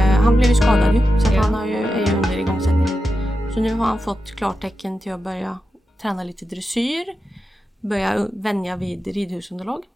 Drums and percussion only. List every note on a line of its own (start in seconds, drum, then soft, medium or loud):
0.44 closed hi-hat medium
0.61 kick loud
0.61 closed hi-hat soft
1.25 closed hi-hat medium
1.25 mid tom medium
1.43 kick loud
1.43 closed hi-hat soft
2.06 closed hi-hat soft
2.06 mid tom medium
2.24 kick loud
2.24 cross-stick medium
2.24 closed hi-hat soft
2.47 mid tom medium
2.87 closed hi-hat medium
3.05 kick loud
3.05 closed hi-hat soft
3.68 closed hi-hat medium
3.86 kick loud
3.86 closed hi-hat soft
4.50 closed hi-hat medium
4.50 mid tom medium
4.67 kick loud
4.67 closed hi-hat soft
5.31 closed hi-hat medium
5.31 mid tom medium
5.48 kick loud
5.48 cross-stick medium
5.48 closed hi-hat soft
6.12 closed hi-hat medium